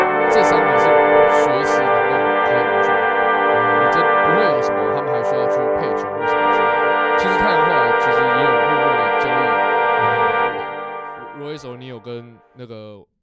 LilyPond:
<<
  \new Staff \with { instrumentName = "Pipe organ" } { \time 4/4 \key g \minor \tempo 4 = 37 <d' a'>4 <bes d' g'>2 r4 | <g, d bes d' g' bes'>1 | }
  \new Staff \with { instrumentName = "Pipe organ" } { \clef bass \time 4/4 \key g \minor <g,, g, d g bes>1 | g,,1 | }
>>